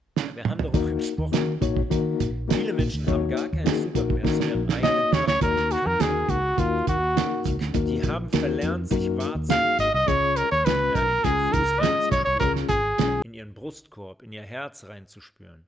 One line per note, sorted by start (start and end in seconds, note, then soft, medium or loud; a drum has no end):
0.16 snare medium
0.45 mid tom medium
0.59 floor tom medium
0.74 0.96 D#2 loud
0.74 1.12 A#3 medium
0.74 1.12 D#4 medium
0.74 1.12 F#4 medium
0.74 1.13 A#4 medium
0.74 kick loud
0.74 closed hi-hat medium
1.03 closed hi-hat medium
1.18 1.29 D#2 medium
1.32 1.55 D#3 loud
1.32 1.51 A#3 medium
1.32 1.51 D#4 medium
1.32 1.52 F#4 medium
1.32 1.52 A#4 medium
1.32 snare loud
1.32 closed hi-hat medium
1.61 1.84 A#1 medium
1.61 1.80 A#3 medium
1.61 1.81 D#4 medium
1.61 1.81 F#4 medium
1.61 1.81 C#5 medium
1.61 kick medium
1.61 closed hi-hat medium
1.77 kick medium
1.90 2.14 D#3 medium
1.90 2.29 A#3 medium
1.90 2.29 D#4 medium
1.90 2.29 F#4 medium
1.90 2.29 A#4 medium
1.90 kick medium
1.90 closed hi-hat medium
2.20 2.54 A#1 medium
2.20 kick medium
2.20 closed hi-hat medium
2.48 2.87 A#3 medium
2.48 2.87 D#4 medium
2.48 2.87 F#4 medium
2.48 2.87 A#4 medium
2.48 snare medium
2.48 closed hi-hat medium
2.79 2.90 A#2 medium
2.79 kick medium
2.79 open hi-hat soft
2.94 3.05 D2 medium
3.07 3.30 D#2 loud
3.07 3.45 A#3 medium
3.07 3.45 D#4 medium
3.07 3.46 F#4 medium
3.07 3.46 C#5 loud
3.07 kick loud
3.07 closed hi-hat medium
3.37 closed hi-hat medium
3.53 3.68 D#2 medium
3.64 3.89 D#3 medium
3.64 3.84 A#3 medium
3.64 3.84 D#4 medium
3.64 3.85 F#4 medium
3.64 3.85 G#4 medium
3.64 snare loud
3.64 closed hi-hat medium
3.94 4.18 A#1 medium
3.94 4.14 A#3 medium
3.94 4.14 D#4 medium
3.94 4.15 F#4 medium
3.94 4.15 A#4 medium
3.94 kick medium
3.94 closed hi-hat medium
4.10 kick medium
4.23 4.47 D#3 medium
4.23 4.62 A#3 medium
4.23 4.62 D#4 medium
4.23 4.62 F#4 medium
4.23 4.62 A#4 medium
4.23 kick medium
4.23 snare medium
4.40 snare soft
4.55 4.88 A#1 medium
4.69 snare medium
4.82 5.20 A#3 medium
4.82 5.21 D#4 medium
4.82 5.21 F#4 medium
4.82 5.21 C#5 medium
4.82 5.15 D#5 loud
4.82 snare medium
5.12 5.23 D#2 medium
5.12 5.27 C#5 medium
5.12 snare medium
5.27 5.38 D2 medium
5.27 5.41 C#5 medium
5.27 snare medium
5.41 5.75 D#2 medium
5.41 5.79 A#3 medium
5.41 5.79 D#4 medium
5.41 5.79 F#4 medium
5.41 5.80 A#4 medium
5.41 5.73 A#4 medium
5.41 kick loud
5.41 closed hi-hat medium
5.57 snare soft
5.71 5.88 F#4 medium
5.71 closed hi-hat medium
5.86 5.97 F2 medium
5.86 6.03 A#4 medium
5.99 6.22 D#2 medium
5.99 6.37 A#3 medium
5.99 6.38 D#4 medium
5.99 6.38 F#4 medium
5.99 6.32 G#4 medium
5.99 6.38 A#4 medium
5.99 snare loud
5.99 closed hi-hat medium
6.29 6.51 C#2 medium
6.29 6.61 F#4 medium
6.29 kick medium
6.29 closed hi-hat medium
6.57 6.80 D#2 medium
6.57 6.96 A#3 medium
6.57 6.96 D#4 medium
6.57 6.88 F4 medium
6.57 6.96 F#4 medium
6.57 6.97 A#4 medium
6.57 kick medium
6.57 closed hi-hat medium
6.87 7.21 D#2 medium
6.87 7.42 F#4 medium
6.87 kick medium
6.87 closed hi-hat medium
7.16 7.54 A#3 medium
7.16 7.54 D#4 medium
7.16 7.55 F#4 medium
7.16 7.55 A#4 medium
7.16 snare loud
7.16 closed hi-hat medium
7.46 7.57 C#2 medium
7.46 kick medium
7.46 closed hi-hat medium
7.61 7.72 D2 medium
7.61 snare soft
7.74 7.97 D#2 medium
7.74 8.12 A#3 medium
7.74 8.13 D#4 medium
7.74 8.13 F#4 medium
7.74 8.13 A#4 medium
7.74 kick loud
7.74 closed hi-hat medium
8.03 8.26 A#1 medium
8.03 kick medium
8.03 closed hi-hat medium
8.33 8.56 D#2 medium
8.33 8.71 A#3 medium
8.33 8.71 D#4 medium
8.33 8.71 F#4 medium
8.33 8.72 A#4 medium
8.33 snare loud
8.33 closed hi-hat medium
8.61 8.85 F2 medium
8.61 closed hi-hat medium
8.91 9.25 F#2 medium
8.91 9.29 A#3 medium
8.91 9.29 D#4 medium
8.91 9.29 F#4 medium
8.91 9.30 A#4 medium
8.91 kick medium
8.91 closed hi-hat medium
9.20 closed hi-hat medium
9.35 9.57 D#2 medium
9.49 9.87 A#3 medium
9.49 9.87 D#4 medium
9.49 9.87 F#4 medium
9.49 9.88 G#4 medium
9.49 9.77 F5 medium
9.49 snare medium
9.49 closed hi-hat medium
9.79 9.90 G#1 medium
9.79 9.93 D#5 medium
9.79 closed hi-hat medium
9.94 10.05 C2 medium
9.94 10.09 D#5 medium
10.06 10.41 C#2 loud
10.06 10.45 G#3 medium
10.06 10.45 C#4 medium
10.06 10.45 F4 medium
10.06 10.46 G#4 medium
10.06 10.38 C#5 medium
10.06 kick loud
10.06 closed hi-hat medium
10.36 10.51 A#4 medium
10.36 closed hi-hat medium
10.51 10.63 D#2 medium
10.51 10.66 C#5 medium
10.65 10.88 C#2 medium
10.65 11.04 G#3 medium
10.65 11.04 C#4 medium
10.65 11.04 F4 medium
10.65 10.97 B4 medium
10.65 11.05 B4 medium
10.65 snare loud
10.65 closed hi-hat medium
10.95 11.17 B1 medium
10.95 11.25 A#4 medium
10.95 kick medium
10.95 closed hi-hat medium
11.24 11.46 C#2 medium
11.24 11.62 G#3 medium
11.24 11.62 C#4 medium
11.24 11.62 F4 medium
11.24 11.54 G#4 medium
11.24 11.63 G#4 medium
11.24 kick medium
11.24 closed hi-hat medium
11.53 11.87 C#2 medium
11.53 11.82 A#4 medium
11.53 kick medium
11.53 closed hi-hat medium
11.80 12.19 G#3 medium
11.80 12.20 C#4 medium
11.80 12.20 F4 medium
11.80 12.20 G#4 medium
11.80 12.10 D#5 medium
11.80 snare medium
11.80 closed hi-hat medium
12.11 12.22 B1 medium
12.11 12.24 C#5 medium
12.11 kick medium
12.11 closed hi-hat medium
12.25 12.37 C2 medium
12.25 12.39 C#5 medium
12.40 12.63 C#2 medium
12.40 12.78 G#3 medium
12.40 12.78 C#4 medium
12.40 12.78 F4 medium
12.40 12.78 G#4 medium
12.40 12.53 A#4 medium
12.40 kick loud
12.40 closed hi-hat medium
12.56 snare soft
12.69 12.91 G#1 medium
12.69 13.22 G#4 medium
12.69 kick medium
12.69 closed hi-hat medium
12.98 13.21 B1 medium
12.98 13.22 G#3 medium
12.98 13.22 C#4 medium
12.98 13.22 F4 medium
12.98 13.22 G#4 medium
12.98 snare loud
12.98 closed hi-hat medium